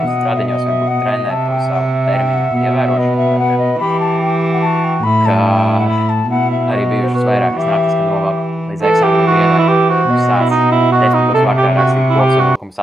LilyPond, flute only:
\new Staff \with { instrumentName = "Flute" } { \time 3/4 \key e \minor \tempo 4 = 144 fis''8. e''16 dis''8 e''8 fis''8 dis''8 | a''8 g''8 fis''8. e''16 g''8 fis''8~ | fis''8. e''16 dis''8 e''8 fis''8 dis''8 | b''8 a''8 g''8. fis''16 a''8 g''8 |
b''8 a''8 g''8. fis''16 b''8 a''8 | fis''8 e''8 dis''8. c''16 b'8 fis''8 | e''2 r4 | b'2 b'8 c''8 |
dis''4 dis''4 dis''4 | e''2. | }